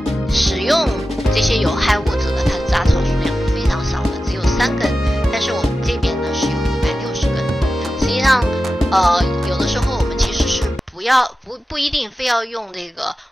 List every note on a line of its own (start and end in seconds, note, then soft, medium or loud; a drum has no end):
0.00 0.25 D#3 medium
0.00 0.26 D#4 medium
0.00 0.26 G#4 medium
0.00 0.25 C5 loud
0.06 0.26 C2 medium
0.06 0.37 G#3 medium
0.06 0.37 C4 medium
0.06 0.37 D#4 medium
0.06 0.37 A#4 medium
0.06 snare medium
0.06 closed hi-hat medium
0.29 0.43 C#2 medium
0.29 1.06 A#3 medium
0.29 0.45 C#4 medium
0.29 1.05 G4 medium
0.29 kick medium
0.29 closed hi-hat medium
0.45 0.80 D#2 medium
0.45 1.05 D#3 medium
0.45 1.05 F3 soft
0.45 1.06 G3 soft
0.45 0.77 A#3 medium
0.45 0.77 C#4 medium
0.45 1.06 C#4 medium
0.45 0.77 D#4 medium
0.45 0.77 G4 medium
0.45 kick loud
0.45 snare medium
0.70 snare medium
0.85 1.20 G1 medium
0.85 1.17 A#3 medium
0.85 1.17 C#4 medium
0.85 1.17 D#4 medium
0.85 1.17 G4 medium
0.85 kick loud
0.85 snare medium
0.98 snare medium
1.10 snare medium
1.18 snare medium
1.25 1.65 G#1 loud
1.25 1.85 G#2 medium
1.25 2.04 G#3 medium
1.25 1.42 C4 loud
1.25 2.04 C4 medium
1.25 1.43 D#4 loud
1.25 2.04 D#4 medium
1.25 2.04 G4 medium
1.25 1.43 G4 loud
1.25 1.43 G#4 loud
1.25 2.04 C5 medium
1.25 1.43 C5 loud
1.25 kick loud
1.25 crash loud
1.48 1.61 C4 medium
1.48 1.61 D#4 medium
1.48 1.61 G4 medium
1.48 1.61 G#4 medium
1.48 1.61 C5 medium
1.48 ride medium
1.65 2.00 D#2 loud
1.65 1.96 C4 medium
1.65 1.97 D#4 medium
1.65 1.97 G4 medium
1.65 1.97 G#4 medium
1.65 1.97 C5 medium
1.65 snare loud
1.65 ride medium
1.89 kick loud
1.89 ride medium
2.05 2.46 C2 medium
2.05 2.65 C3 medium
2.05 2.84 G#3 medium
2.05 2.37 C4 medium
2.05 2.84 C4 medium
2.05 2.36 E4 medium
2.05 2.82 E4 medium
2.05 2.84 E4 medium
2.05 2.37 G4 medium
2.05 2.82 G4 medium
2.05 2.84 G4 medium
2.05 2.37 G#4 medium
2.05 2.37 A#4 medium
2.05 2.84 A#4 medium
2.05 2.82 C5 loud
2.05 kick loud
2.05 ride medium
2.29 ride medium
2.45 2.66 A#1 medium
2.45 2.76 C4 medium
2.45 2.76 E4 medium
2.45 2.76 G4 medium
2.45 2.76 G#4 medium
2.45 2.77 A#4 medium
2.45 kick loud
2.45 snare loud
2.45 ride medium
2.69 2.83 E1 medium
2.69 kick medium
2.69 ride medium
2.84 3.19 F1 loud
2.84 4.41 G#3 medium
2.84 3.02 C4 loud
2.84 4.41 C4 medium
2.84 3.02 D#4 medium
2.84 3.61 D#4 medium
2.84 4.41 D#4 medium
2.84 3.02 F4 medium
2.84 4.41 F4 medium
2.84 3.02 G#4 medium
2.84 3.65 A#4 loud
2.84 4.41 C5 medium
2.84 3.02 C5 loud
2.84 kick loud
2.84 ride medium
3.08 3.20 C4 medium
3.08 3.21 D#4 medium
3.08 3.21 F4 medium
3.08 3.21 G#4 medium
3.08 3.21 C5 medium
3.08 ride medium
3.24 3.59 G#1 loud
3.24 3.56 C4 medium
3.24 3.56 D#4 medium
3.24 3.56 F4 medium
3.24 3.31 G4 medium
3.24 3.56 A#4 medium
3.24 snare loud
3.24 ride medium
3.30 3.58 G#4 medium
3.48 kick loud
3.48 ride medium
3.63 4.05 C2 medium
3.63 3.95 C4 medium
3.63 4.41 C4 medium
3.63 3.95 D#4 medium
3.63 4.41 D#4 medium
3.63 3.95 F4 medium
3.63 3.96 G#4 medium
3.63 4.29 G#4 medium
3.63 3.96 C5 medium
3.63 kick loud
3.63 ride medium
3.88 ride medium
4.04 4.25 D#2 loud
4.04 4.35 C4 medium
4.04 4.36 D#4 medium
4.04 4.36 F4 medium
4.04 4.36 G#4 medium
4.04 4.36 A#4 medium
4.04 kick loud
4.04 snare loud
4.04 ride loud
4.27 4.42 A1 loud
4.27 kick medium
4.27 snare soft
4.27 ride medium
4.43 4.78 A#1 loud
4.43 5.03 A#2 medium
4.43 6.00 G#3 medium
4.43 4.61 A#3 loud
4.43 6.00 A#3 medium
4.43 4.61 C#4 loud
4.43 6.00 C#4 medium
4.43 4.61 F4 loud
4.43 6.00 F4 medium
4.43 4.61 G#4 loud
4.43 5.99 A#4 medium
4.43 4.61 A#4 loud
4.43 kick loud
4.43 ride medium
4.67 4.79 A#3 medium
4.67 4.80 C#4 medium
4.67 4.80 F4 medium
4.67 4.80 G#4 medium
4.67 4.80 C#5 medium
4.67 ride medium
4.83 5.18 C#2 loud
4.83 5.14 A#3 medium
4.83 5.15 C#4 medium
4.83 5.15 F4 medium
4.83 5.15 G#4 medium
4.83 5.24 G#4 medium
4.83 5.15 C5 medium
4.83 5.21 D#5 loud
4.83 snare loud
4.83 ride medium
5.07 kick medium
5.07 ride medium
5.23 5.58 F2 loud
5.23 5.54 A#3 medium
5.23 5.54 C#4 medium
5.23 5.55 F4 medium
5.23 5.64 F4 medium
5.23 5.55 G#4 medium
5.23 5.63 G#4 medium
5.23 5.55 C#5 medium
5.23 5.64 C#5 loud
5.23 kick loud
5.23 ride medium
5.47 ride medium
5.63 5.83 C2 loud
5.63 5.94 A#3 medium
5.63 5.94 C#4 medium
5.63 6.01 C#4 medium
5.63 5.94 F4 medium
5.63 6.01 F4 medium
5.63 5.94 G#4 medium
5.63 6.03 G#4 medium
5.63 5.95 C5 medium
5.63 kick loud
5.63 snare loud
5.63 ride medium
5.86 6.00 D2 medium
5.86 kick medium
5.86 snare soft
5.86 ride medium
6.02 6.37 D#2 loud
6.02 6.62 D#3 medium
6.02 6.09 F3 medium
6.02 6.20 A#3 medium
6.02 8.37 A#3 medium
6.02 6.20 C#4 medium
6.02 7.18 C#4 medium
6.02 8.37 C#4 medium
6.02 8.37 D#4 medium
6.02 6.20 D#4 medium
6.02 7.18 G4 medium
6.02 6.20 G4 medium
6.02 7.18 A#4 loud
6.02 8.37 A#4 medium
6.02 6.20 A#4 loud
6.02 kick loud
6.02 ride medium
6.07 8.39 G3 medium
6.26 6.38 A#3 medium
6.26 6.38 C#4 medium
6.26 6.38 D#4 medium
6.26 6.38 G4 medium
6.26 6.38 C#5 medium
6.26 ride medium
6.42 6.77 C#2 loud
6.42 6.73 A#3 medium
6.42 6.73 C#4 medium
6.42 6.74 D#4 medium
6.42 6.73 G4 medium
6.42 6.74 A#4 medium
6.42 snare loud
6.42 ride medium
6.65 kick loud
6.65 ride medium
6.82 7.16 A#1 loud
6.82 7.13 A#3 medium
6.82 7.13 C#4 medium
6.82 7.13 D#4 medium
6.82 7.13 G4 medium
6.82 6.88 C5 medium
6.82 kick loud
6.82 ride medium
6.88 7.16 C#5 medium
7.06 ride medium
7.22 7.56 C2 medium
7.22 7.53 A#3 medium
7.22 7.53 C#4 medium
7.22 7.53 D#4 medium
7.22 7.53 G4 medium
7.22 7.61 G4 medium
7.22 7.98 A#4 medium
7.22 7.28 B4 medium
7.22 7.62 C#5 loud
7.22 kick loud
7.22 snare medium
7.27 7.56 C5 medium
7.36 mid tom medium
7.49 floor tom loud
7.62 7.96 D#2 loud
7.62 8.21 D#3 medium
7.62 7.79 A#3 medium
7.62 7.79 C#4 medium
7.62 7.79 D#4 medium
7.62 8.02 G4 medium
7.62 7.79 G4 medium
7.62 8.01 C5 loud
7.62 7.79 C#5 loud
7.62 kick loud
7.62 ride medium
7.84 7.97 A#3 medium
7.84 7.97 C#4 medium
7.84 7.97 D#4 medium
7.84 7.97 G4 medium
7.84 7.97 C5 medium
7.84 clap loud
7.84 ride medium
8.01 8.35 G2 loud
8.01 8.32 A#3 medium
8.01 8.32 C#4 medium
8.01 8.39 C#4 medium
8.01 8.32 D#4 medium
8.01 8.32 G4 medium
8.01 8.39 G4 medium
8.01 8.39 A#4 loud
8.01 8.33 C5 medium
8.01 snare loud
8.01 ride medium
8.24 kick loud
8.24 clap loud
8.24 ride medium
8.41 8.75 F2 loud
8.41 9.18 F3 medium
8.41 8.72 A3 medium
8.41 9.19 A3 medium
8.41 9.18 C4 medium
8.41 8.72 C4 medium
8.41 9.19 D#4 medium
8.41 8.72 D#4 medium
8.41 8.81 D#4 medium
8.41 8.72 F4 medium
8.41 8.47 G#4 medium
8.41 9.18 A4 medium
8.41 8.81 A4 medium
8.41 8.79 C5 loud
8.41 kick loud
8.41 ride medium
8.46 8.74 A4 medium
8.65 snare soft
8.65 clap loud
8.65 ride medium
8.80 9.15 D#2 loud
8.80 9.11 A3 medium
8.80 9.11 C4 medium
8.80 9.11 D#4 medium
8.80 9.18 D#4 medium
8.80 9.11 F4 medium
8.80 9.18 A4 medium
8.80 8.86 A#4 medium
8.80 9.18 C5 medium
8.80 kick loud
8.80 snare loud
8.80 ride medium
8.86 9.14 C5 medium
9.03 kick medium
9.03 clap loud
9.03 ride medium
9.19 9.54 C#2 loud
9.19 9.79 C#3 medium
9.19 10.75 G#3 medium
9.19 10.75 A#3 medium
9.19 9.37 A#3 medium
9.19 10.75 C#4 medium
9.19 9.37 C#4 medium
9.19 10.75 F4 medium
9.19 9.37 F4 medium
9.19 9.59 F4 medium
9.19 9.38 G#4 medium
9.19 9.96 G#4 medium
9.19 10.75 A#4 medium
9.19 9.38 A#4 loud
9.19 9.61 C#5 loud
9.19 kick loud
9.19 ride medium
9.43 9.56 A#3 medium
9.43 9.56 C#4 medium
9.43 9.56 F4 medium
9.43 9.56 G#4 medium
9.43 9.56 C#5 medium
9.43 clap loud
9.43 ride medium
9.59 10.00 G#1 loud
9.59 9.90 A#3 medium
9.59 9.91 C#4 medium
9.59 9.91 F4 medium
9.59 10.35 F4 medium
9.59 9.91 G#4 medium
9.59 10.40 A#4 medium
9.59 9.66 C5 medium
9.59 snare loud
9.59 ride medium
9.65 9.93 C#5 medium
9.83 kick loud
9.83 clap loud
9.83 ride medium
9.99 10.33 F1 loud
9.99 10.30 A#3 medium
9.99 10.30 C#4 medium
9.99 10.30 F4 medium
9.99 10.31 G#4 medium
9.99 10.31 A#4 medium
9.99 kick loud
9.99 ride medium
10.22 10.38 D#5 medium
10.22 clap loud
10.22 ride medium
10.39 10.59 F2 loud
10.39 10.70 A#3 medium
10.39 10.70 C#4 medium
10.39 10.70 F4 medium
10.39 10.70 G#4 medium
10.39 10.70 C5 medium
10.39 10.60 F5 medium
10.39 kick loud
10.39 snare loud
10.39 ride loud
10.62 10.76 D2 loud
10.62 10.79 G#5 medium
10.62 kick medium
10.62 clap loud
10.62 ride medium